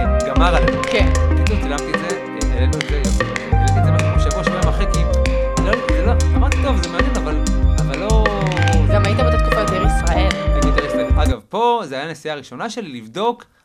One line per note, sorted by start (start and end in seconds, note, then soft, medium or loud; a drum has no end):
0.00 11.32 G4 medium
0.00 11.32 C5 medium
0.04 0.17 C2 loud
0.04 2.57 C3 medium
0.04 0.13 G3 medium
0.04 0.38 D#5 loud
0.18 3.58 C4 medium
0.18 closed hi-hat soft
0.36 0.44 C4 loud
0.36 1.62 C5 medium
0.36 finger snap soft
0.36 kick loud
0.47 finger snap soft
0.52 0.65 G1 medium
0.52 low conga soft
0.57 finger snap soft
0.62 low conga medium
0.68 0.72 C4 medium
0.68 cross-stick loud
0.73 3.58 D#4 medium
0.73 low conga medium
0.84 finger snap medium
0.84 closed hi-hat soft
0.87 finger snap soft
0.91 finger snap soft
0.95 1.58 D#2 loud
0.95 1.07 C4 loud
0.95 finger snap soft
0.95 kick loud
0.99 finger snap soft
1.03 finger snap soft
1.07 finger snap soft
1.11 finger snap soft
1.11 cross-stick medium
1.11 closed hi-hat medium
1.31 1.39 D#4 loud
1.47 1.55 G3 medium
1.47 finger snap medium
1.47 kick loud
1.47 closed hi-hat medium
1.62 1.70 C4 loud
1.78 1.83 G4 medium
1.78 closed hi-hat medium
1.94 1.99 G3 medium
1.94 cross-stick loud
2.10 2.22 G4 medium
2.10 closed hi-hat medium
2.41 2.54 G1 loud
2.41 2.46 C4 medium
2.41 closed hi-hat medium
2.57 2.70 D#2 loud
2.57 5.10 D#3 medium
2.57 11.32 D#4 medium
2.57 11.32 D6 medium
2.73 2.81 D#3 loud
2.73 closed hi-hat soft
2.81 finger snap medium
2.89 5.10 A#3 medium
2.89 finger snap soft
2.89 kick loud
3.04 3.17 A#1 medium
3.04 3.13 G3 loud
3.04 closed hi-hat medium
3.07 closed hi-hat medium
3.09 closed hi-hat soft
3.11 closed hi-hat soft
3.14 closed hi-hat soft
3.18 3.28 A#2 medium
3.18 cross-stick loud
3.18 closed hi-hat soft
3.34 5.10 F4 medium
3.34 finger snap medium
3.52 4.10 G2 loud
3.52 3.60 D#3 loud
3.52 3.75 G5 loud
3.52 kick loud
3.68 closed hi-hat medium
3.77 3.85 F5 medium
3.83 3.88 D#3 medium
3.83 4.14 D#5 loud
3.99 finger snap medium
3.99 cross-stick medium
3.99 closed hi-hat medium
3.99 low conga medium
4.15 4.28 D#2 loud
4.15 4.23 D#3 loud
4.15 4.74 D#5 loud
4.15 kick loud
4.31 closed hi-hat medium
4.47 4.55 G3 loud
4.47 cross-stick loud
4.62 4.70 A#2 medium
4.62 kick loud
4.62 closed hi-hat medium
4.62 low conga medium
4.78 4.91 D#1 loud
4.78 5.11 D5 medium
4.94 5.07 A#1 loud
4.94 5.02 D#3 loud
4.94 closed hi-hat medium
5.10 5.23 C2 loud
5.10 7.62 C3 medium
5.10 6.36 C5 medium
5.26 5.30 C4 medium
5.26 8.63 C4 medium
5.26 finger snap medium
5.26 kick loud
5.26 closed hi-hat soft
5.48 8.63 D#4 medium
5.57 5.70 G1 medium
5.57 5.65 C4 loud
5.57 closed hi-hat medium
5.57 low conga medium
5.73 cross-stick loud
5.89 5.97 D#4 loud
5.89 finger snap medium
5.89 kick loud
6.05 6.63 D#2 loud
6.05 6.13 G3 medium
6.20 closed hi-hat medium
6.36 6.44 C4 loud
6.36 kick loud
6.52 finger snap medium
6.52 cross-stick medium
6.52 closed hi-hat medium
6.68 6.81 C2 loud
6.68 6.72 C4 medium
6.83 closed hi-hat medium
6.99 7.07 C4 loud
6.99 kick loud
6.99 cross-stick loud
7.15 closed hi-hat medium
7.31 7.44 G1 loud
7.31 7.39 D#4 loud
7.47 7.59 G1 loud
7.47 7.55 G3 medium
7.47 closed hi-hat medium
7.62 7.75 D#2 loud
7.62 10.15 D#3 medium
7.62 kick loud
7.78 7.86 D#3 loud
7.78 closed hi-hat soft
7.94 finger snap soft
8.10 8.23 A#1 medium
8.10 8.15 D#3 medium
8.10 10.15 A#3 medium
8.10 kick loud
8.10 closed hi-hat medium
8.19 10.15 F4 medium
8.26 cross-stick loud
8.41 8.49 D#3 loud
8.41 finger snap soft
8.47 finger snap soft
8.52 finger snap soft
8.57 9.16 G2 loud
8.57 8.71 G5 loud
8.57 finger snap soft
8.62 finger snap soft
8.68 finger snap soft
8.73 8.81 G3 loud
8.73 kick loud
8.73 closed hi-hat medium
8.89 8.97 A#2 medium
8.89 9.18 D#5 loud
9.05 finger snap medium
9.05 closed hi-hat medium
9.05 low conga medium
9.20 9.33 D#2 loud
9.20 9.28 D#3 loud
9.20 9.85 D#5 loud
9.36 kick loud
9.52 9.57 D#3 medium
9.52 cross-stick loud
9.68 closed hi-hat medium
9.68 low conga medium
9.83 9.96 D#1 loud
9.83 9.92 D#3 loud
9.83 10.17 G5 loud
9.83 kick loud
9.99 10.12 A#1 loud
10.07 closed hi-hat medium
10.15 10.28 C2 loud
10.15 11.32 C3 medium
10.15 10.23 D#4 loud
10.15 11.32 D5 medium
10.31 10.39 G3 medium
10.31 finger snap medium
10.31 closed hi-hat soft
10.37 11.32 C4 medium
10.47 kick loud
10.62 10.75 G1 medium
10.62 10.70 C4 loud
10.62 closed hi-hat medium
10.62 low conga medium
10.78 cross-stick loud
10.84 11.32 D#4 medium
10.94 10.99 C4 medium
11.10 11.32 D#2 loud
11.10 kick loud
11.26 11.32 C4 loud
11.26 closed hi-hat medium